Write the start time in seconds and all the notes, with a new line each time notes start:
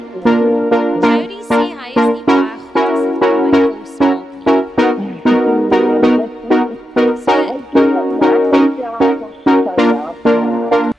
0.25 A#3 D4 F4 A#4
0.71 A#3 D4 F4 A#4
1.02 A#3 D4 F4 A#4
1.50 A#3 D4 F4 A#4
1.96 A#3 D4 F4 A#4
2.27 C#4 E4 F#4 A#4
2.75 C#4 E4 F#4 A#4
3.21 C#4 E4 F#4 A#4
3.52 C#4 E4 F#4 A#4
4.00 C#4 E4 F#4 A#4
4.46 C#4 E4 F#4 A#4
4.78 B3 D#4 F#4 A#4
5.25 B3 D#4 F#4 A#4
5.71 B3 D#4 F#4 A#4
6.03 B3 D#4 F#4 A#4
6.50 B3 D#4 F#4 A#4
6.96 B3 D#4 F#4 A#4
7.27 C#4 D#4 F#4 A#4
7.75 C#4 D#4 F#4 A#4
8.21 C#4 D#4 F#4 A#4
8.53 C#4 D#4 F#4 A#4
9.00 C#4 D#4 F#4 A#4
9.46 C#4 D#4 F#4 A#4
9.77 A#3 D4 F4 A#4
10.25 A#3 D4 F4 A#4
10.71 A#3 D4 F4 A#4